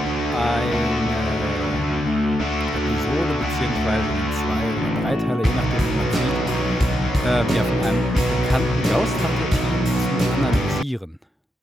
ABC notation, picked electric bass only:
X:1
M:4/4
L:1/8
Q:1/4=89
K:Bdor
V:1 name="Picked electric bass" clef=bass
D,, D,, D,, D,, D,, D,, D,, D,, | D,, D,, D,, D,, D,,2 A,,,2 | B,,, B,,, B,,, B,,, B,,, B,,, B,,, B,,, | B,,, B,,, B,,, B,,, B,,,2 B,,, =G,,, |]